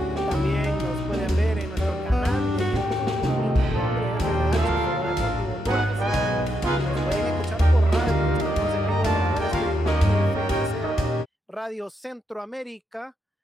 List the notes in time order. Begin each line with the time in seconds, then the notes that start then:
Already playing: D2 D3 F#3 A3 C#4 D4 E4 F#4
0.16 G4, snare
0.31 C#2 D3 F#3 C#4 E4, kick, hi-hat pedal, ride
0.64 D#4, ride
0.79 B1 B2 F#3 A3 D#4, kick, ride
0.96 snare
1.12 A3 B3 C#4 D#4 F#4, snare
1.28 D#2 B2 F#3 A3 D#4, kick, hi-hat pedal, ride
1.61 muted upright bass stroke, ride
1.77 E2 E3 G3 B3 D4 G4, kick, snare, ride
2.10 B3, kick
2.25 G2 E3 B3 D4 G4, kick, hi-hat pedal, ride
2.30 D4
2.58 F#4, snare, ride
2.73 F2 A2 D#3 A3 C4 G4, snare
2.91 snare
3.07 snare
3.22 F2 C3 D#3 A3 C4 D#4 F4 G4 A4 D#5, snare, hi-hat pedal
3.55 kick, crash
3.71 A#2 F3 A3 A#3 D4 F4 A4 D5, kick
3.75 D4
4.19 D#2 A#2 F3 A3 D4 D#4 G4 A4 C5 G5, kick, hi-hat pedal, ride
4.52 A#3 D4 F4 A4 A#4 F5, snare, ride
4.68 D2 A#2 F3 A3 D4
5.03 A#3 D4 F4 A4 A#4 F5
5.17 A1 A#2 F3 A3 D4, kick, hi-hat pedal, ride
5.50 muted upright bass stroke
5.65 G#1 G#2 F#3 B3 D#4 F#4 G#4 B4 F#5, kick, ride
5.98 B2 D#3 G#3 F#4 B4 D#5 G#5
6.13 B1 G#2 F#3 B3 D#4, kick, hi-hat pedal, ride
6.46 ride
6.62 C#2 C#3 F3 G#3 B3 D#4 F4 G#4 B4 F5, kick, ride
6.79 snare
6.87 C#5
6.95 G#3 B3 D#4 F4 G#4 D#5, snare
7.11 F2 C#3 F3 B3 D#4, kick, hi-hat pedal, ride
7.44 ride
7.59 D#2 D#3 A#3 D4 D#4 G4 A#4 D5 G5, kick, ride
7.84 E5
7.92 A#3 D#4 F4 A#4 D5 F5, snare, ride
8.07 D2 D#3 A#3 D4 G4, hi-hat pedal
8.38 G3 A#3 D#4 G4 D5 D#5, muted upright bass stroke, ride
8.56 G2 D#3 A#3 D4 G4, kick, ride
8.85 D3 G3 A#3 G4 D5 D#5 A#5
9.01 F2 A3 F4 A#4 D5 A5, kick, hi-hat pedal, ride
9.05 D#3 A#3 D4 G4
9.34 A#3 D4 D#4 G4 A#4 D5, muted upright bass stroke, ride
9.38 G5
9.50 D#2 D#3 C#4 F4 G4 A#4 F5, kick, ride
9.54 A#3 C#4 G4
9.84 G3 A#3 C#4 D#4 G4 A#4 D#5, snare
10.01 G2 D#3 A#3 C#4 G4, kick, hi-hat pedal, ride
10.32 A#3 C#4 D#4 G4 A#4 C#5 G5, muted upright bass stroke
10.49 A2 D#3 A#3 C#4 D#4 G4 A#4 C#5 G5, kick, ride
10.82 G3 A#3 C#4 D#4 G4 A#4 D#5, muted upright bass stroke
10.98 A#2 D#3 A#3 C#4 G4, kick, hi-hat pedal, ride